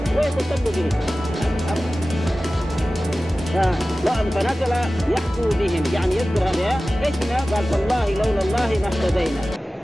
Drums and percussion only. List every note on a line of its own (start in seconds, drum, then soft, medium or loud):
0.06 kick loud
0.06 closed hi-hat medium
0.06 shaker medium
0.23 snare soft
0.23 closed hi-hat medium
0.23 shaker soft
0.32 shaker medium
0.40 snare loud
0.40 closed hi-hat medium
0.40 closed hi-hat loud
0.40 shaker medium
0.49 closed hi-hat soft
0.56 kick medium
0.56 closed hi-hat medium
0.66 snare soft
0.66 shaker medium
0.74 closed hi-hat medium
0.74 shaker medium
0.91 kick loud
0.91 closed hi-hat medium
1.00 snare soft
1.08 snare loud
1.08 closed hi-hat medium
1.08 shaker medium
1.17 closed hi-hat soft
1.24 closed hi-hat medium
1.24 open hi-hat medium
1.34 snare medium
1.34 closed hi-hat soft
1.42 kick loud
1.42 closed hi-hat medium
1.42 shaker medium
1.59 closed hi-hat medium
1.59 shaker soft
1.68 snare medium
1.68 shaker medium
1.76 snare loud
1.76 closed hi-hat loud
1.76 closed hi-hat medium
1.76 shaker medium
1.93 snare soft
1.93 closed hi-hat medium
2.02 snare soft
2.02 shaker medium
2.10 closed hi-hat loud
2.10 open hi-hat medium
2.10 shaker medium
2.27 kick medium
2.27 snare loud
2.27 closed hi-hat medium
2.36 snare soft
2.44 snare loud
2.44 closed hi-hat loud
2.44 closed hi-hat medium
2.44 shaker medium
2.53 kick loud
2.53 snare loud
2.53 closed hi-hat soft
2.53 closed hi-hat medium
2.61 open hi-hat medium
2.70 closed hi-hat medium
2.70 closed hi-hat soft
2.78 kick loud
2.78 closed hi-hat medium
2.78 closed hi-hat loud
2.78 shaker medium
2.96 snare soft
2.96 closed hi-hat medium
2.96 shaker soft
3.05 closed hi-hat soft
3.05 shaker medium
3.13 snare loud
3.13 closed hi-hat loud
3.13 closed hi-hat medium
3.13 shaker medium
3.21 closed hi-hat soft
3.21 shaker soft
3.29 kick medium
3.29 closed hi-hat medium
3.38 snare soft
3.38 shaker medium
3.46 closed hi-hat medium
3.46 closed hi-hat loud
3.46 shaker medium
3.56 shaker soft
3.63 kick loud
3.63 closed hi-hat medium
3.71 snare soft
3.81 snare medium
3.81 snare loud
3.81 closed hi-hat loud
3.81 closed hi-hat medium
3.81 shaker medium
3.90 snare medium
3.90 closed hi-hat soft
3.90 shaker soft
3.98 snare medium
3.98 closed hi-hat medium
3.98 open hi-hat medium
4.07 snare medium
4.07 closed hi-hat soft
4.15 kick loud
4.15 closed hi-hat loud
4.15 shaker medium
4.32 closed hi-hat medium
4.32 shaker soft
4.41 snare medium
4.41 shaker medium
4.49 snare loud
4.49 closed hi-hat loud
4.49 shaker soft
4.66 snare soft
4.66 closed hi-hat medium
4.75 snare soft
4.75 shaker medium
4.83 closed hi-hat loud
4.83 open hi-hat medium
4.83 shaker soft
4.99 kick medium
4.99 closed hi-hat medium
5.17 snare loud
5.17 closed hi-hat loud
5.17 closed hi-hat medium
5.17 shaker medium
5.26 kick loud
5.26 snare soft
5.26 closed hi-hat soft
5.33 closed hi-hat medium
5.33 open hi-hat medium
5.43 closed hi-hat soft
5.51 kick loud
5.51 closed hi-hat medium
5.51 shaker soft
5.68 snare soft
5.68 closed hi-hat medium
5.68 shaker soft
5.77 shaker medium
5.85 snare loud
5.85 closed hi-hat medium
5.85 closed hi-hat loud
5.85 shaker soft
5.93 closed hi-hat soft
6.02 kick medium
6.02 closed hi-hat medium
6.11 snare soft
6.11 shaker medium
6.19 closed hi-hat medium
6.19 closed hi-hat loud
6.19 shaker soft
6.36 kick loud
6.36 closed hi-hat medium
6.46 snare medium
6.53 snare loud
6.53 closed hi-hat medium
6.53 shaker soft
6.63 closed hi-hat soft
6.71 closed hi-hat medium
6.71 open hi-hat medium
6.80 snare medium
6.80 closed hi-hat soft
6.88 kick loud
6.88 closed hi-hat medium
6.88 closed hi-hat loud
6.88 shaker soft
7.05 closed hi-hat medium
7.05 shaker soft
7.14 snare medium
7.14 shaker medium
7.21 snare loud
7.21 closed hi-hat medium
7.21 shaker soft
7.39 snare soft
7.39 closed hi-hat medium
7.48 snare soft
7.48 shaker medium
7.56 closed hi-hat medium
7.56 open hi-hat medium
7.56 shaker soft
7.73 kick medium
7.73 closed hi-hat medium
7.90 snare loud
7.90 closed hi-hat medium
7.90 shaker soft
7.99 kick loud
7.99 snare medium
7.99 closed hi-hat soft
8.07 closed hi-hat medium
8.07 open hi-hat medium
8.16 closed hi-hat soft
8.24 kick loud
8.24 closed hi-hat medium
8.24 shaker soft
8.41 snare soft
8.41 closed hi-hat medium
8.41 shaker soft
8.50 shaker medium
8.58 snare loud
8.58 closed hi-hat medium
8.58 closed hi-hat loud
8.58 shaker soft
8.67 closed hi-hat soft
8.75 kick medium
8.75 closed hi-hat medium
8.84 shaker medium
8.92 snare loud
8.92 closed hi-hat medium
8.92 shaker soft
9.00 snare loud
9.00 closed hi-hat medium
9.09 kick loud
9.09 closed hi-hat medium
9.18 snare soft
9.26 snare loud
9.26 closed hi-hat medium
9.26 shaker soft
9.35 closed hi-hat soft
9.35 shaker soft
9.43 closed hi-hat medium
9.43 open hi-hat medium
9.52 snare medium
9.52 closed hi-hat soft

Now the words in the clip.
ويتسلوا به. فنزل يحدو بهم. يعني يذكر هذا إيش منها؟ قال تالله لولا الله ما اهتدينا.